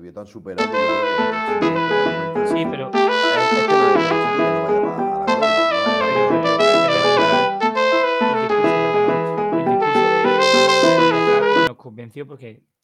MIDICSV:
0, 0, Header, 1, 3, 480
1, 0, Start_track
1, 0, Key_signature, 0, "minor"
1, 0, Tempo, 292540
1, 722, Time_signature, 4, 2, 24, 8
1, 19153, End_track
2, 0, Start_track
2, 0, Title_t, "Trumpet"
2, 0, Program_c, 0, 56
2, 957, Note_on_c, 0, 69, 83
2, 1066, Note_off_c, 0, 69, 0
2, 1206, Note_on_c, 0, 72, 90
2, 1693, Note_on_c, 0, 71, 98
2, 1717, Note_off_c, 0, 72, 0
2, 2157, Note_off_c, 0, 71, 0
2, 2166, Note_on_c, 0, 69, 77
2, 2612, Note_off_c, 0, 69, 0
2, 2652, Note_on_c, 0, 68, 83
2, 2758, Note_off_c, 0, 68, 0
2, 2885, Note_on_c, 0, 71, 88
2, 3780, Note_off_c, 0, 71, 0
2, 4822, Note_on_c, 0, 67, 94
2, 5058, Note_on_c, 0, 71, 99
2, 5083, Note_off_c, 0, 67, 0
2, 5527, Note_on_c, 0, 69, 108
2, 5551, Note_off_c, 0, 71, 0
2, 6008, Note_off_c, 0, 69, 0
2, 6034, Note_on_c, 0, 67, 93
2, 6499, Note_on_c, 0, 64, 95
2, 6524, Note_off_c, 0, 67, 0
2, 6746, Note_on_c, 0, 68, 86
2, 6770, Note_off_c, 0, 64, 0
2, 7700, Note_off_c, 0, 68, 0
2, 8653, Note_on_c, 0, 72, 80
2, 8761, Note_off_c, 0, 72, 0
2, 8887, Note_on_c, 0, 76, 94
2, 9378, Note_on_c, 0, 74, 103
2, 9403, Note_off_c, 0, 76, 0
2, 9859, Note_on_c, 0, 72, 88
2, 9884, Note_off_c, 0, 74, 0
2, 10338, Note_off_c, 0, 72, 0
2, 10568, Note_on_c, 0, 74, 92
2, 10795, Note_off_c, 0, 74, 0
2, 10810, Note_on_c, 0, 76, 100
2, 11299, Note_on_c, 0, 74, 94
2, 11323, Note_off_c, 0, 76, 0
2, 11776, Note_on_c, 0, 71, 88
2, 11800, Note_off_c, 0, 74, 0
2, 12256, Note_off_c, 0, 71, 0
2, 12482, Note_on_c, 0, 69, 73
2, 12593, Note_off_c, 0, 69, 0
2, 12730, Note_on_c, 0, 72, 94
2, 13196, Note_on_c, 0, 71, 88
2, 13220, Note_off_c, 0, 72, 0
2, 13687, Note_on_c, 0, 69, 84
2, 13712, Note_off_c, 0, 71, 0
2, 13927, Note_off_c, 0, 69, 0
2, 13936, Note_on_c, 0, 68, 89
2, 15547, Note_off_c, 0, 68, 0
2, 16101, Note_on_c, 0, 69, 88
2, 16816, Note_on_c, 0, 71, 92
2, 16841, Note_off_c, 0, 69, 0
2, 17047, Note_on_c, 0, 72, 110
2, 17072, Note_off_c, 0, 71, 0
2, 17513, Note_off_c, 0, 72, 0
2, 17523, Note_on_c, 0, 72, 105
2, 18018, Note_on_c, 0, 71, 95
2, 18043, Note_off_c, 0, 72, 0
2, 18237, Note_on_c, 0, 68, 91
2, 18262, Note_off_c, 0, 71, 0
2, 18718, Note_off_c, 0, 68, 0
2, 18728, Note_on_c, 0, 71, 93
2, 19153, Note_off_c, 0, 71, 0
2, 19153, End_track
3, 0, Start_track
3, 0, Title_t, "Grand piano"
3, 0, Program_c, 1, 0
3, 966, Note_on_c, 1, 57, 64
3, 970, Note_on_c, 1, 69, 67
3, 973, Note_on_c, 1, 81, 70
3, 1358, Note_off_c, 1, 57, 0
3, 1361, Note_off_c, 1, 69, 0
3, 1362, Note_off_c, 1, 81, 0
3, 1444, Note_on_c, 1, 64, 58
3, 1450, Note_on_c, 1, 76, 65
3, 1453, Note_on_c, 1, 88, 66
3, 1838, Note_off_c, 1, 64, 0
3, 1841, Note_off_c, 1, 76, 0
3, 1843, Note_off_c, 1, 88, 0
3, 1932, Note_on_c, 1, 69, 83
3, 1934, Note_on_c, 1, 81, 77
3, 1936, Note_on_c, 1, 57, 77
3, 2322, Note_off_c, 1, 69, 0
3, 2324, Note_off_c, 1, 81, 0
3, 2325, Note_off_c, 1, 57, 0
3, 2421, Note_on_c, 1, 68, 68
3, 2425, Note_on_c, 1, 56, 73
3, 2425, Note_on_c, 1, 80, 71
3, 2611, Note_off_c, 1, 68, 0
3, 2613, Note_off_c, 1, 56, 0
3, 2613, Note_off_c, 1, 80, 0
3, 2653, Note_on_c, 1, 52, 80
3, 2657, Note_on_c, 1, 64, 77
3, 2660, Note_on_c, 1, 76, 84
3, 3043, Note_off_c, 1, 52, 0
3, 3046, Note_off_c, 1, 64, 0
3, 3047, Note_off_c, 1, 76, 0
3, 3124, Note_on_c, 1, 56, 70
3, 3127, Note_on_c, 1, 68, 73
3, 3134, Note_on_c, 1, 80, 78
3, 3321, Note_off_c, 1, 56, 0
3, 3323, Note_off_c, 1, 68, 0
3, 3327, Note_off_c, 1, 80, 0
3, 3374, Note_on_c, 1, 52, 83
3, 3378, Note_on_c, 1, 64, 72
3, 3383, Note_on_c, 1, 76, 74
3, 3764, Note_off_c, 1, 52, 0
3, 3766, Note_off_c, 1, 64, 0
3, 3770, Note_off_c, 1, 76, 0
3, 3858, Note_on_c, 1, 56, 82
3, 3863, Note_on_c, 1, 80, 78
3, 3864, Note_on_c, 1, 68, 79
3, 4050, Note_off_c, 1, 56, 0
3, 4053, Note_off_c, 1, 68, 0
3, 4053, Note_off_c, 1, 80, 0
3, 4109, Note_on_c, 1, 52, 69
3, 4110, Note_on_c, 1, 64, 74
3, 4114, Note_on_c, 1, 76, 66
3, 4296, Note_off_c, 1, 52, 0
3, 4297, Note_off_c, 1, 64, 0
3, 4299, Note_off_c, 1, 76, 0
3, 4336, Note_on_c, 1, 67, 69
3, 4340, Note_on_c, 1, 55, 69
3, 4341, Note_on_c, 1, 79, 66
3, 4726, Note_off_c, 1, 67, 0
3, 4728, Note_off_c, 1, 55, 0
3, 4729, Note_off_c, 1, 79, 0
3, 4812, Note_on_c, 1, 57, 69
3, 4818, Note_on_c, 1, 69, 69
3, 4828, Note_on_c, 1, 81, 67
3, 5204, Note_off_c, 1, 57, 0
3, 5208, Note_off_c, 1, 69, 0
3, 5213, Note_off_c, 1, 81, 0
3, 5301, Note_on_c, 1, 64, 64
3, 5303, Note_on_c, 1, 76, 73
3, 5308, Note_on_c, 1, 88, 67
3, 5690, Note_off_c, 1, 64, 0
3, 5691, Note_off_c, 1, 76, 0
3, 5694, Note_off_c, 1, 88, 0
3, 5761, Note_on_c, 1, 57, 81
3, 5765, Note_on_c, 1, 69, 80
3, 5773, Note_on_c, 1, 81, 77
3, 6158, Note_off_c, 1, 57, 0
3, 6161, Note_off_c, 1, 69, 0
3, 6165, Note_off_c, 1, 81, 0
3, 6253, Note_on_c, 1, 56, 75
3, 6257, Note_on_c, 1, 68, 77
3, 6259, Note_on_c, 1, 80, 71
3, 6448, Note_off_c, 1, 56, 0
3, 6451, Note_off_c, 1, 68, 0
3, 6452, Note_off_c, 1, 80, 0
3, 6486, Note_on_c, 1, 52, 83
3, 6491, Note_on_c, 1, 64, 77
3, 6493, Note_on_c, 1, 76, 86
3, 6882, Note_off_c, 1, 52, 0
3, 6885, Note_off_c, 1, 64, 0
3, 6886, Note_off_c, 1, 76, 0
3, 6958, Note_on_c, 1, 56, 70
3, 6960, Note_on_c, 1, 68, 74
3, 6967, Note_on_c, 1, 80, 70
3, 7160, Note_off_c, 1, 56, 0
3, 7161, Note_off_c, 1, 68, 0
3, 7165, Note_off_c, 1, 80, 0
3, 7195, Note_on_c, 1, 52, 76
3, 7199, Note_on_c, 1, 64, 79
3, 7208, Note_on_c, 1, 76, 72
3, 7596, Note_off_c, 1, 52, 0
3, 7598, Note_off_c, 1, 64, 0
3, 7604, Note_off_c, 1, 76, 0
3, 7683, Note_on_c, 1, 56, 84
3, 7686, Note_on_c, 1, 68, 75
3, 7693, Note_on_c, 1, 80, 77
3, 7884, Note_off_c, 1, 56, 0
3, 7885, Note_off_c, 1, 68, 0
3, 7889, Note_off_c, 1, 80, 0
3, 7927, Note_on_c, 1, 52, 64
3, 7929, Note_on_c, 1, 76, 64
3, 7935, Note_on_c, 1, 64, 65
3, 8126, Note_off_c, 1, 52, 0
3, 8127, Note_off_c, 1, 76, 0
3, 8131, Note_off_c, 1, 64, 0
3, 8168, Note_on_c, 1, 55, 69
3, 8181, Note_on_c, 1, 67, 73
3, 8183, Note_on_c, 1, 79, 76
3, 8564, Note_off_c, 1, 55, 0
3, 8572, Note_off_c, 1, 67, 0
3, 8573, Note_off_c, 1, 79, 0
3, 8648, Note_on_c, 1, 57, 72
3, 8653, Note_on_c, 1, 69, 71
3, 8664, Note_on_c, 1, 81, 75
3, 9044, Note_off_c, 1, 57, 0
3, 9048, Note_off_c, 1, 69, 0
3, 9054, Note_off_c, 1, 81, 0
3, 9138, Note_on_c, 1, 64, 68
3, 9143, Note_on_c, 1, 76, 63
3, 9146, Note_on_c, 1, 88, 63
3, 9530, Note_off_c, 1, 64, 0
3, 9534, Note_off_c, 1, 76, 0
3, 9535, Note_off_c, 1, 88, 0
3, 9610, Note_on_c, 1, 57, 75
3, 9618, Note_on_c, 1, 81, 79
3, 9621, Note_on_c, 1, 69, 76
3, 10006, Note_off_c, 1, 57, 0
3, 10011, Note_off_c, 1, 81, 0
3, 10013, Note_off_c, 1, 69, 0
3, 10093, Note_on_c, 1, 56, 74
3, 10096, Note_on_c, 1, 68, 74
3, 10107, Note_on_c, 1, 80, 77
3, 10291, Note_off_c, 1, 56, 0
3, 10293, Note_off_c, 1, 68, 0
3, 10299, Note_off_c, 1, 80, 0
3, 10341, Note_on_c, 1, 52, 80
3, 10347, Note_on_c, 1, 64, 77
3, 10351, Note_on_c, 1, 76, 78
3, 10732, Note_off_c, 1, 52, 0
3, 10736, Note_off_c, 1, 64, 0
3, 10738, Note_off_c, 1, 76, 0
3, 10810, Note_on_c, 1, 56, 73
3, 10818, Note_on_c, 1, 68, 78
3, 10818, Note_on_c, 1, 80, 68
3, 11009, Note_off_c, 1, 56, 0
3, 11014, Note_off_c, 1, 68, 0
3, 11014, Note_off_c, 1, 80, 0
3, 11051, Note_on_c, 1, 64, 75
3, 11054, Note_on_c, 1, 52, 72
3, 11062, Note_on_c, 1, 76, 72
3, 11447, Note_off_c, 1, 64, 0
3, 11449, Note_off_c, 1, 52, 0
3, 11453, Note_off_c, 1, 76, 0
3, 11548, Note_on_c, 1, 56, 74
3, 11551, Note_on_c, 1, 68, 73
3, 11560, Note_on_c, 1, 80, 83
3, 11740, Note_off_c, 1, 56, 0
3, 11742, Note_off_c, 1, 68, 0
3, 11747, Note_off_c, 1, 80, 0
3, 11792, Note_on_c, 1, 52, 65
3, 11795, Note_on_c, 1, 76, 63
3, 11796, Note_on_c, 1, 64, 72
3, 11983, Note_off_c, 1, 52, 0
3, 11984, Note_off_c, 1, 76, 0
3, 11985, Note_off_c, 1, 64, 0
3, 12010, Note_on_c, 1, 55, 71
3, 12016, Note_on_c, 1, 67, 70
3, 12026, Note_on_c, 1, 79, 78
3, 12406, Note_off_c, 1, 55, 0
3, 12410, Note_off_c, 1, 67, 0
3, 12416, Note_off_c, 1, 79, 0
3, 12508, Note_on_c, 1, 57, 64
3, 12508, Note_on_c, 1, 69, 66
3, 12521, Note_on_c, 1, 81, 70
3, 12897, Note_off_c, 1, 57, 0
3, 12897, Note_off_c, 1, 69, 0
3, 12905, Note_off_c, 1, 81, 0
3, 12989, Note_on_c, 1, 76, 69
3, 12990, Note_on_c, 1, 64, 65
3, 12999, Note_on_c, 1, 88, 72
3, 13377, Note_off_c, 1, 64, 0
3, 13377, Note_off_c, 1, 76, 0
3, 13383, Note_off_c, 1, 88, 0
3, 13460, Note_on_c, 1, 57, 83
3, 13466, Note_on_c, 1, 69, 84
3, 13476, Note_on_c, 1, 81, 83
3, 13852, Note_off_c, 1, 57, 0
3, 13855, Note_off_c, 1, 69, 0
3, 13861, Note_off_c, 1, 81, 0
3, 13936, Note_on_c, 1, 56, 71
3, 13941, Note_on_c, 1, 68, 76
3, 13948, Note_on_c, 1, 80, 78
3, 14133, Note_off_c, 1, 56, 0
3, 14135, Note_off_c, 1, 68, 0
3, 14139, Note_off_c, 1, 80, 0
3, 14176, Note_on_c, 1, 64, 77
3, 14177, Note_on_c, 1, 52, 81
3, 14178, Note_on_c, 1, 76, 93
3, 14569, Note_off_c, 1, 52, 0
3, 14569, Note_off_c, 1, 64, 0
3, 14570, Note_off_c, 1, 76, 0
3, 14663, Note_on_c, 1, 56, 74
3, 14673, Note_on_c, 1, 68, 81
3, 14673, Note_on_c, 1, 80, 72
3, 14856, Note_off_c, 1, 56, 0
3, 14862, Note_off_c, 1, 68, 0
3, 14862, Note_off_c, 1, 80, 0
3, 14897, Note_on_c, 1, 52, 87
3, 14905, Note_on_c, 1, 64, 75
3, 14916, Note_on_c, 1, 76, 77
3, 15289, Note_off_c, 1, 52, 0
3, 15293, Note_off_c, 1, 64, 0
3, 15300, Note_off_c, 1, 76, 0
3, 15376, Note_on_c, 1, 56, 78
3, 15385, Note_on_c, 1, 68, 82
3, 15387, Note_on_c, 1, 80, 81
3, 15571, Note_off_c, 1, 56, 0
3, 15576, Note_off_c, 1, 68, 0
3, 15577, Note_off_c, 1, 80, 0
3, 15622, Note_on_c, 1, 52, 65
3, 15627, Note_on_c, 1, 64, 72
3, 15631, Note_on_c, 1, 76, 71
3, 15814, Note_off_c, 1, 52, 0
3, 15817, Note_off_c, 1, 64, 0
3, 15820, Note_off_c, 1, 76, 0
3, 15852, Note_on_c, 1, 55, 82
3, 15856, Note_on_c, 1, 67, 71
3, 15861, Note_on_c, 1, 79, 69
3, 16049, Note_off_c, 1, 55, 0
3, 16050, Note_off_c, 1, 67, 0
3, 16054, Note_off_c, 1, 79, 0
3, 16322, Note_on_c, 1, 67, 70
3, 16323, Note_on_c, 1, 55, 74
3, 16332, Note_on_c, 1, 69, 74
3, 16718, Note_off_c, 1, 55, 0
3, 16718, Note_off_c, 1, 67, 0
3, 16724, Note_off_c, 1, 69, 0
3, 16802, Note_on_c, 1, 55, 75
3, 16810, Note_on_c, 1, 67, 76
3, 16812, Note_on_c, 1, 69, 77
3, 17197, Note_off_c, 1, 55, 0
3, 17202, Note_off_c, 1, 67, 0
3, 17203, Note_off_c, 1, 69, 0
3, 17285, Note_on_c, 1, 55, 92
3, 17299, Note_on_c, 1, 69, 88
3, 17300, Note_on_c, 1, 67, 85
3, 17678, Note_off_c, 1, 55, 0
3, 17686, Note_off_c, 1, 69, 0
3, 17687, Note_off_c, 1, 67, 0
3, 17767, Note_on_c, 1, 52, 100
3, 17779, Note_on_c, 1, 64, 99
3, 17780, Note_on_c, 1, 76, 88
3, 17962, Note_off_c, 1, 52, 0
3, 17969, Note_off_c, 1, 64, 0
3, 17970, Note_off_c, 1, 76, 0
3, 18017, Note_on_c, 1, 52, 87
3, 18028, Note_on_c, 1, 64, 94
3, 18034, Note_on_c, 1, 76, 95
3, 18404, Note_off_c, 1, 52, 0
3, 18410, Note_off_c, 1, 64, 0
3, 18414, Note_off_c, 1, 76, 0
3, 18489, Note_on_c, 1, 56, 82
3, 18492, Note_on_c, 1, 68, 75
3, 18500, Note_on_c, 1, 71, 77
3, 18878, Note_off_c, 1, 56, 0
3, 18880, Note_off_c, 1, 68, 0
3, 18885, Note_off_c, 1, 71, 0
3, 18966, Note_on_c, 1, 52, 77
3, 18975, Note_on_c, 1, 64, 73
3, 18978, Note_on_c, 1, 76, 78
3, 19153, Note_off_c, 1, 52, 0
3, 19153, Note_off_c, 1, 64, 0
3, 19153, Note_off_c, 1, 76, 0
3, 19153, End_track
0, 0, End_of_file